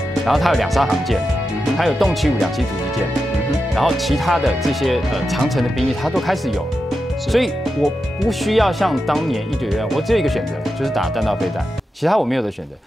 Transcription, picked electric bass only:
0.00 0.13 F#1 loud
0.17 0.32 F#1 loud
0.35 0.51 F#1 medium
0.54 0.70 F#1 loud
0.73 0.88 F#1 medium
0.91 1.06 F#1 loud
1.11 1.29 F#1 loud
1.29 1.45 G#1 loud
1.49 1.64 G#1 loud
1.66 1.82 G#1 loud
1.85 2.00 G#1 medium
2.04 2.19 G#1 loud
2.23 2.38 G#1 loud
2.41 2.56 G#1 loud
2.60 2.90 B1 loud
2.96 3.12 B1 medium
3.15 3.31 B1 medium
3.34 3.50 B1 medium
3.53 3.68 B1 loud
3.72 3.87 B1 loud
3.89 4.05 B1 loud
4.09 4.40 E2 loud
4.46 4.62 E2 medium
4.65 4.81 E2 loud
4.84 5.00 E2 medium
5.03 5.18 B1 loud
5.22 5.37 B1 loud
5.40 5.56 B1 loud
5.59 5.74 B1 loud
5.78 5.93 E1 loud
5.97 6.12 E1 medium
6.15 6.31 E1 medium
6.34 6.50 E1 medium
6.53 6.68 E1 medium
6.72 6.87 E1 medium
6.91 7.06 E1 medium
7.10 7.25 E1 medium
7.29 7.44 E1 medium
7.47 7.62 E1 medium
7.67 7.82 E1 medium
7.85 8.00 E1 medium
8.04 8.19 E1 loud
8.22 8.37 E1 medium
8.41 8.56 E1 medium
8.59 8.90 A1 medium
8.97 9.13 A1 medium
9.16 9.31 A1 medium
9.34 9.50 A1 medium
9.53 9.68 A1 loud
9.72 9.87 A1 loud
9.91 10.06 A1 medium
10.09 10.25 A1 loud
10.28 10.43 A1 loud
10.47 10.62 A1 medium
10.66 10.81 A1 medium
10.84 11.00 A1 medium
11.04 11.19 A1 medium
11.22 11.37 A1 loud
11.41 11.56 A1 medium
11.60 11.75 A1 medium

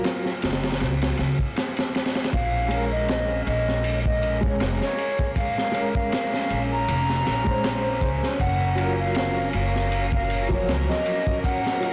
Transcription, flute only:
2.33 2.85 F5 medium
2.92 3.41 D#5 medium
3.47 3.99 D#5 medium
4.06 4.39 D#5 medium
4.82 5.32 C#5 medium
5.37 5.89 F5 loud
5.95 6.63 F5 medium
6.72 8.27 A#5 loud
8.40 8.93 F#5 loud
8.99 9.49 F5 medium
9.55 10.07 F5 medium
10.14 10.47 F5 medium
10.89 11.39 D#5 loud
11.45 11.93 F#5 loud

